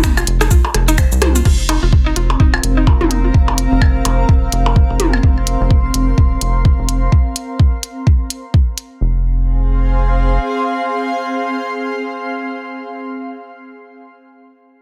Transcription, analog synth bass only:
Already playing: F1
0.27 F1
0.51 C2
0.74 F1
1.12 C2
1.45 F1
1.83 F1
2.16 F1
2.40 D#1
2.63 F1
3.01 F1
3.34 F1
3.72 F1
4.05 F1
4.29 D#1
4.52 F1
4.90 F1
5.23 F1
5.61 F1
5.94 F1
6.18 D#1
6.41 F1
6.79 F1
9.01 F1

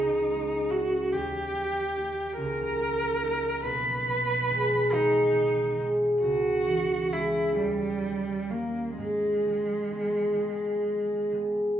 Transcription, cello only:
Already playing: D#4
0.70 F#4
1.12 G4
2.36 A#4
3.64 B4
4.93 D#4
6.21 F#4
7.13 E4
7.57 G3
8.50 A#3
8.98 G#3

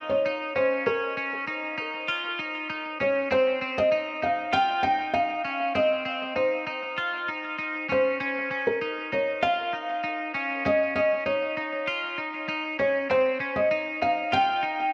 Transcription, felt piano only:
Already playing: D#5
0.10 C#5
0.56 C5
0.87 A#4
3.01 C#5
3.32 C5
3.78 D#5
4.23 F5
4.53 G5
4.83 G5
5.14 F5
5.75 D#5
6.36 C5
7.92 C5
8.67 A#4
9.13 C#5
9.43 F5
10.66 D#5
10.96 D#5
11.26 C#5
12.80 C#5
13.11 C5
13.56 D#5
14.02 F5
14.33 G5

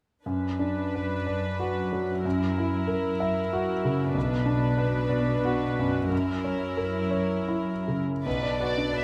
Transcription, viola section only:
0.26 D4 B4
2.24 E4 A#4
4.14 D4 B4
6.12 E4 A#4
8.26 F#3 D4

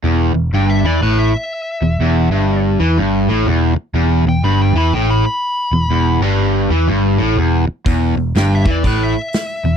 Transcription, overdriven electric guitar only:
0.04 E2
0.34 E2
0.54 G2
0.85 E3
1.03 A2
1.83 E2
2.01 E2
2.32 G2
2.80 E3
2.98 G2
3.29 A2
3.47 E2
3.76 muted overdriven electric guitar stroke
3.95 E2
4.27 E2
4.44 G2
4.75 E3
4.95 A2
5.73 E2
5.90 E2
6.22 G2
6.70 E3
6.88 G2
7.18 A2
7.38 E2
7.68 muted overdriven electric guitar stroke
7.86 E2
8.18 E2
8.36 G2
8.66 E3
8.85 A2
9.65 E2

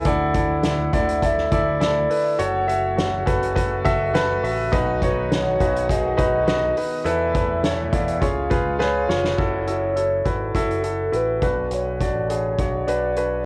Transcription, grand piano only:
0.06 D3 E4 A4 D5
0.35 E4 A4 D5
0.64 E4 A4 D5
0.93 E4 A4 D5
1.22 E4 A4 D5
1.51 E4 A4 D5
1.80 E4 A4 D5
2.09 E4 A4 B4
2.38 F#4 A4 C#5
2.67 F#4 A4 E5
2.96 F#4 A4 C#5
3.26 F#4 A4 B4
3.55 F#4 A4 B4
3.85 F#4 A4 E5
4.14 F#4 A4 B4
4.43 F#4 A4 E5
4.72 B2 D#4 F#4 B4
5.02 D#4 F#4 C#5
5.31 D#4 F#4 B4
5.60 D#4 F#4 B4
5.89 D#4 F#4 G#4
6.17 D#4 F#4 B4
6.47 D#4 F#4 B4
6.77 D#4 F#4 B4
7.04 E3 E4 A4 B4
7.35 E4 A4 B4
7.63 E4 A4 C#5
7.92 E4 A4 D5
8.21 C#3 F4 G#4 C#5
8.50 F4 G#4 B4
8.79 F4 G#4 B4
9.08 F4 G#4 C#5
9.38 E4 F#4 A4
9.67 E4 F#4 A4
9.95 E4 F#4 A4
10.25 E4 F#4 B4
10.55 E4 F#4 A4
10.83 E4 F#4 A4
11.12 E4 F#4 B4
11.42 B2 D4 F#4 B4
12.01 D4 F#4 D5
12.30 D4 F#4 G#4
12.59 D4 F#4 C#5
12.88 D4 F#4 B4
13.17 D4 F#4 B4

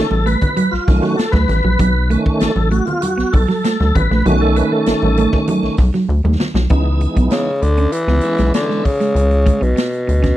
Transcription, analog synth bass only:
0.11 A1
0.73 B1
0.88 B1
1.33 D2
1.49 A1
1.64 A#1
1.80 B1
2.41 A1
2.56 A1
3.18 B1
3.34 B1
3.80 D2
3.96 A1
4.11 A#1
4.25 B1
4.87 A1
5.02 A1
5.63 B1
5.78 B1
6.09 D2
6.24 D#2
6.54 B1
6.70 C#2
7.17 B1
7.62 D2
8.08 C#2
8.39 B1
9.15 C#2
9.62 B1
10.08 D2

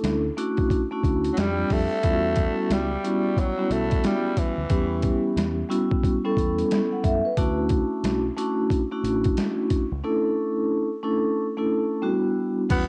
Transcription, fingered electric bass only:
0.03 D2
1.03 D2
1.37 F2
1.70 F2
2.04 E2
2.70 C#2
3.70 B1
4.58 D2
4.70 E2
5.36 E2
6.37 E2
7.04 F#2
7.37 D2
8.03 B1
9.03 A1
9.92 C#2
12.70 E2

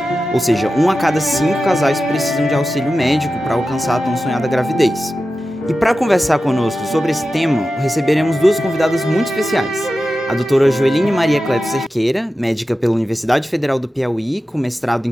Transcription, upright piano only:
Already playing: D1 D2 A2 D3 F3
0.10 F3
0.51 C2
0.92 G2
1.32 C3
1.74 E3
2.13 C3
2.56 E3
2.99 F1 F2
3.42 C3
3.83 F3
4.28 A3
4.73 F3
5.17 A3
5.61 G2
6.04 D3
6.49 G3
6.90 A#3
8.16 G2
8.58 E3
9.02 G3
9.43 E4
10.65 A2
11.04 E3
11.45 G3

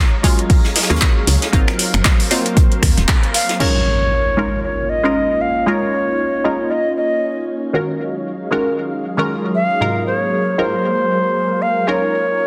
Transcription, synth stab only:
Already playing: F#3 G#3 A#3 C#4 F4
0.23 F#3 G#3 A#3 C#4 F4
0.90 F#3 G#3 A#3 C#4 F4
1.52 F#3 A#3 C4 D#4 F4
2.30 F#3 A#3 C4 D#4 F4
3.59 G#3 C#4 D#4 F4 A#4
4.37 G#3 C#4 D#4 F4 A#4
5.03 G#3 C#4 D#4 F4 A#4
5.66 G#3 C#4 D#4 F4 A#4
6.44 G#3 C#4 D#4 F4 A#4
7.73 D#3 G#3 C#4 F4 F#4 A#4
8.51 D#3 G#3 C#4 F4 F#4 A#4
9.17 D#3 G#3 C#4 F4 F#4 A#4
9.80 G#2 C3 F#3 D#4 F4 A#4
10.58 G#2 F#3 C4 D#4 F4 A#4
11.87 G#3 C#4 D#4 F4 A#4

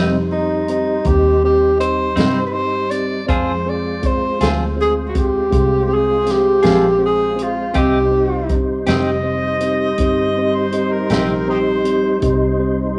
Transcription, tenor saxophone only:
0.32 D#4
0.70 D#4
1.06 G4
1.45 G4
1.80 C5
2.46 B4
2.54 C5
2.90 D5
3.28 C5
3.69 D5
4.06 C5
4.81 G#4
5.08 F#4
5.18 G4
5.94 G#4
6.32 G4
7.05 G#4
7.43 F4
7.78 G4

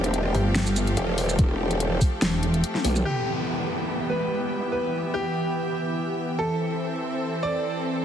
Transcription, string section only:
Already playing: C4 G4 A4 D5 F5 G5
3.05 B3
3.22 E5
3.31 G4
6.39 C4
6.44 A4
7.11 A5

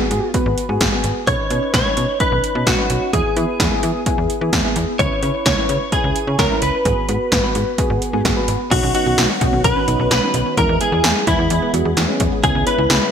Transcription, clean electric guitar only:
Already playing: G#4
1.27 C#5
1.74 C#5
2.20 B4
2.67 F#4
3.13 G#4
4.99 C#5
5.46 C#5
5.93 G#4
6.39 A#4
6.62 B4
8.71 F#4
8.95 F#4
9.64 B4
10.11 B4
10.58 A#4
10.81 G#4
11.27 E4
12.44 G#4
12.67 B4

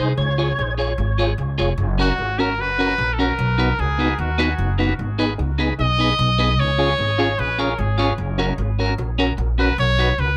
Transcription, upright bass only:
0.00 C2
0.17 C#2
0.59 A#1
0.98 G#1
1.38 C#2
1.59 F1
1.78 F#1
2.18 G#1
2.58 F#1
2.98 A#1
3.39 B1
3.79 C#2
4.18 D#2
4.58 F#1
4.99 G#1
5.39 C#2
5.79 B1
6.19 B1
6.58 C#2
6.98 G#1
7.38 A#1
7.78 G#1
8.18 F#1
8.58 G#1
8.98 A#1
9.38 A#1
9.78 B1
10.18 C#2

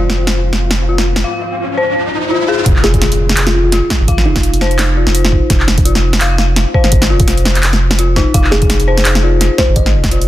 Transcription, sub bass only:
Already playing: F1
2.66 F1
3.37 F1
4.00 G#1
4.26 F1
5.07 F1
5.50 F1
6.21 F1
6.84 G#1
7.10 F1
7.91 F1
8.34 F1
9.05 F1
9.69 G#1
9.94 F1

